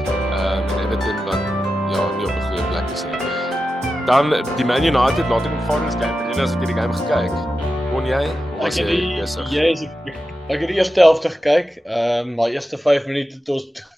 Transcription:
Already playing: D5
0.05 C2 C3 E3 G3 C4 D4 E4 G4 C5, cajon bass, shaker
0.11 D5
0.21 shaker
0.38 G3 D4 E4 C5, shaker
0.68 C3 E3 G3 D4 E4 C5, cajon slap, shaker
0.99 G3 D4 E4 C5 A5, shaker
1.17 F#5, shaker
1.30 G2 G3 D4 E4 C5 E5, cajon bass, shaker
1.47 D5
1.64 C5
1.94 C3 E3 G3 D4 E4 C5, cajon slap, shaker
2.12 shaker
2.25 C2 G3 D4 E4 C5 E5, cajon bass, shaker
2.42 shaker
2.56 C2 C3 F3 A3 C4 F4 A4 C5, cajon bass, shaker
2.72 shaker
2.88 C4 F4 A4, shaker
2.92 A3
3.13 E5
3.20 C3 F3 A3 C4 F4 A4 F5, cajon slap, shaker
3.51 A3 C4 F4 A4 G5, shaker
3.68 shaker
3.81 C3 A3 C4 F4 A4 F5, cajon bass, shaker
4.12 shaker
4.45 C3 F3 A3 C4 F4 A4, cajon slap, shaker
4.62 shaker
4.75 B1 A3 C4 F4 A4, cajon bass, shaker
4.92 shaker
5.06 A#2 D3 D4 F4 A#4 C5, cajon bass, shaker
5.10 A#1 A#3 C4 F4 A#4 E5
5.24 shaker
5.39 A#4, shaker
5.44 A#3 C4 F4
5.71 A#2 D3 A#3 C4 F4 A#4, cajon slap, shaker
5.87 shaker
6.02 C4 F4 A#4 D5, shaker
6.07 A#3
6.18 shaker
6.33 F2 A#3 C4 F4, shaker
6.37 A#4
6.50 shaker
6.65 shaker
6.81 shaker
6.97 A#2 D3 A#3 C4 F4 A#4, shaker
7.14 F2
7.28 E2 F4 A#4, shaker
7.32 A#3 C4
7.46 D2
7.62 D2 D3 A3 D4 F#4 A4, cajon bass
7.94 cajon slap
8.25 A3 D4 F#4 A4, cajon slap
8.57 D4 F#4 A4, cajon slap
8.72 D2, cajon bass
8.87 D2 D3 A3 D4 F#4 A4, cajon bass
9.20 cajon slap
9.50 A3 D4 F#4 A4, cajon slap
9.83 A1, cajon slap
10.13 D2 D3 A3 D4 F#4 A4, cajon bass, cajon slap
10.47 cajon slap
10.77 A3 D4 F#4 A4, cajon slap
11.10 D4 F#4 A4, cajon slap
11.40 D2 D3 A3 D4 F#4 A4, cajon bass, cajon slap
11.59 cajon slap
11.75 cajon slap
11.91 cajon slap
12.05 A3 D4 F#4 A4, cajon slap
12.22 cajon slap
12.37 D4 F#4 A4, cajon slap
12.53 cajon slap

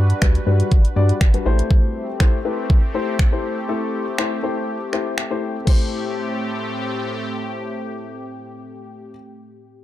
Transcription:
Already playing: G2 G3 D4 F#4 B4
0.10 closed hi-hat
0.22 D2 G3 D4 F#4 B4, finger snap, kick, closed hi-hat
0.35 closed hi-hat
0.46 G2 G3 D4 F#4 B4
0.60 closed hi-hat
0.71 G1, kick, closed hi-hat
0.85 closed hi-hat
0.96 G2 G3 D4 F#4 D5
1.09 closed hi-hat
1.21 G1, finger snap, kick, closed hi-hat
1.34 G3 D4 F#4 B4, closed hi-hat
1.45 A1 A3 C4 E4 G4 C5
1.59 closed hi-hat
1.71 kick
2.20 A3 E4 G4 C5, finger snap, kick
2.45 A3 E4 G4 B4
2.70 kick
2.94 A3 E4 G4 C5
3.19 finger snap, kick
3.32 A3 E4 G4 C5
3.69 A3 E4 G4 A4
4.18 A3 E4 G4 C5, finger snap
4.43 A3 E4 G4 C5
4.93 A3 E4 G4 C5 E5, finger snap
5.18 G5, finger snap
5.31 A3 E4 G4 C5
5.65 A2 A3 C4 E4 G4 C5, kick, crash

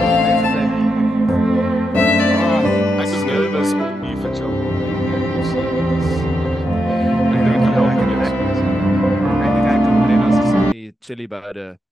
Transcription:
0.00 A1 A3 C4 A4 C5 F5
0.44 A5
1.28 F2 A3 C4 A4 C5
1.94 F#2 A3 C4 D4 A4 C5 E5
2.19 D5
2.42 C5
2.63 G2 G3 D4 G4 B4 D5
3.32 G4
3.55 D4
3.79 E4
4.02 C2 E3 C4 G4
4.25 C5
4.48 G2
4.70 F2
4.91 G2
5.13 C5
5.35 A1
5.57 C5
5.79 E2
6.01 D2
6.23 E2
6.45 C5
6.67 F2 A3 C4 F4
6.89 C5
7.12 C3
7.34 B2
7.55 C3
7.77 C5
7.98 C2 G3 E4
8.19 C5
8.40 G2
8.62 F2
8.82 G2
9.03 C5
9.25 C2 A3 D4 F4
9.47 D5
9.69 C3
9.90 B2
10.12 C3
10.32 D5
10.53 B1 G3 G4

